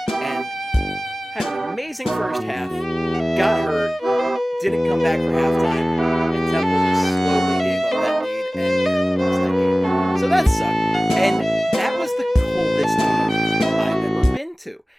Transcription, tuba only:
0.74 0.94 G1 medium
2.05 2.25 B1 medium
2.38 2.53 A2 medium
2.54 2.69 F#2 medium
2.70 3.88 E2 loud
4.67 6.63 E2 loud
6.61 7.77 F#2 loud
8.55 10.48 F#2 loud
10.46 11.60 A1 loud
12.35 14.24 A1 loud
14.23 14.37 C2 loud

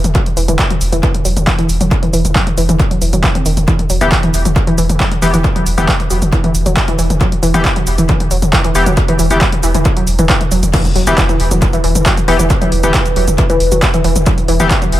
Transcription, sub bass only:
0.04 0.15 E1 medium
0.37 0.48 E1 loud
0.48 0.59 E1 medium
0.81 0.92 E1 loud
0.92 1.03 E1 medium
1.25 1.36 E1 loud
1.36 1.47 E1 medium
1.69 1.80 E1 medium
1.81 1.91 E1 medium
2.13 2.24 E1 loud
2.25 2.35 E1 medium
2.57 2.68 E1 loud
2.69 2.79 E1 medium
3.01 3.12 E1 loud
3.13 3.23 E1 medium
3.46 3.56 E1 medium
3.57 3.68 E1 medium
3.90 4.01 E1 loud
4.01 4.12 E1 medium
4.34 4.45 E1 loud
4.45 4.56 E1 medium
4.78 4.89 E1 loud
4.89 5.00 E1 medium
5.22 5.33 E1 medium
5.34 5.44 E1 medium
5.66 5.77 E1 loud
5.78 5.88 E1 medium
6.10 6.21 E1 loud
6.22 6.32 E1 medium
6.54 6.65 E1 loud
6.66 6.76 E1 medium
6.99 7.09 E1 loud
7.10 7.20 E1 medium
7.43 7.54 E1 loud
7.54 7.65 E1 medium
7.87 7.98 E1 loud
7.98 8.09 E1 medium
8.31 8.42 E1 loud
8.42 8.53 E1 medium
8.75 8.86 E1 loud
8.87 8.97 E1 medium
9.19 9.30 E1 loud
9.31 9.41 E1 medium
9.63 9.74 E1 loud
9.75 9.85 E1 medium
10.07 10.18 E1 loud
10.19 10.29 E1 medium
10.52 10.62 E1 loud
10.63 10.73 E1 medium
10.96 11.07 E1 loud
11.07 11.18 E1 medium
11.40 11.51 E1 loud
11.51 11.62 E1 medium
11.84 11.95 E1 loud
11.95 12.06 E1 medium
12.28 12.39 E1 loud
12.39 12.50 E1 medium
12.72 12.83 E1 loud
12.84 12.94 E1 medium
13.16 13.27 E1 loud
13.28 13.38 E1 medium
13.60 13.71 E1 loud
13.72 13.82 E1 medium
14.04 14.15 E1 loud
14.16 14.26 E1 medium
14.48 14.59 E1 loud
14.60 14.70 E1 medium
14.93 15.00 E1 loud

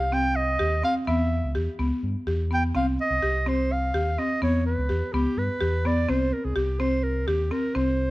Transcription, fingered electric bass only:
0.00 0.56 C2 medium
0.60 0.81 D#2 medium
1.08 1.40 E2 medium
1.44 1.54 C#2 medium
1.56 1.66 E2 medium
1.79 1.90 C#2 medium
2.03 2.14 G2 medium
2.27 2.71 E2 medium
2.75 2.96 C2 medium
3.10 3.21 C2 medium
3.23 3.90 C2 medium
3.94 4.16 D#2 medium
4.42 4.74 E2 medium
4.78 4.89 C#2 medium
4.90 5.00 E2 medium
5.13 5.24 C#2 medium
5.37 5.48 G2 medium
5.61 6.05 E2 medium
6.09 6.31 C2 medium
6.45 6.55 C2 medium
6.56 7.24 C2 medium
7.27 7.49 D#2 medium
7.76 8.08 C2 medium

